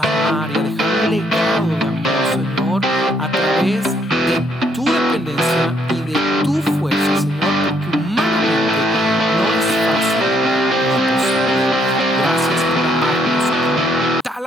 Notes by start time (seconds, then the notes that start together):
0.03 A2 E3 A3
0.30 A2 E3
0.55 A2 E3
0.80 A2 E3 A3
1.06 A2 E3
1.32 A2 E3 A3
1.56 A2 E3
1.81 A2 E3
2.05 C3 G3 C4
2.31 C3 G3
2.58 C3 G3
2.83 C3 G3 C4
3.08 C3 G3
3.33 C3 G3 C4
3.60 C3 G3
3.85 C3 G3
4.11 E2 B2 E3
4.36 E2 B2
4.62 E2 B2
4.87 E2 B2 E3
5.13 E2 B2
5.39 E2 B2 E3
5.65 E2 B2
5.90 E2 B2
6.15 G2 D3 G3
6.41 G2 D3
6.67 G2 D3
6.91 G2 D3 G3
7.17 G2 D3
7.42 G2 D3 G3
7.68 G2 D3
7.94 G2 D3
8.18 A2 E3 A3
8.43 A2 E3 A3
8.68 A2 E3 A3
8.94 A2 E3 A3
9.20 A2 E3 A3
9.45 A2 E3 A3
9.70 A2 E3 A3
9.96 A2 E3 A3
10.21 C3 G3 C4
10.45 C3 G3 C4
10.71 C3 G3 C4
10.97 C3 G3 C4
11.23 C3 G3 C4
11.47 C3 G3 C4
11.72 C3 G3 C4
11.99 C3 G3 C4
12.24 E2 B2 E3
12.50 E2 B2 E3
12.75 E2 B2 E3
13.02 E2 B2 E3
13.26 E2 B2 E3
13.52 E2 B2 E3
13.76 E2 B2 E3
14.01 E2 B2 E3